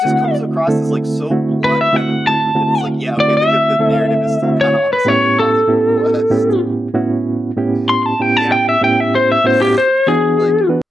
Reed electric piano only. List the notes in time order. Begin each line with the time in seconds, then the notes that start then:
0.05 D3 A3 C4 E4 F#4
0.67 D3 A3 C4 E4 A4
1.30 D3 A3 C4 E4 F#4
1.92 D3 A3 C4 E4 F#4
2.54 D3 A3 C4 E4 F#4
3.17 D3 A3 C4 E4 F#4
3.79 D3 A3 C4 E4 A4
4.42 D3 A3 C4 E4 F#4
5.05 A2 B3 C#4 E4 G4
5.67 A2 B3 C#4 E4 G4
6.30 A2 B3 C#4 E4 G4
6.93 A2 B3 C#4 E4 F#4
7.56 A2 B3 C#4 E4 G4
8.19 A2 B3 C#4 E4 G4
8.81 A2 B3 C#4 E4 G4
9.44 A2 B3 C#4 E4 F#4
10.07 E3 B3 D4 F#4 G#4
10.69 E3 B3 D4 F#4 B4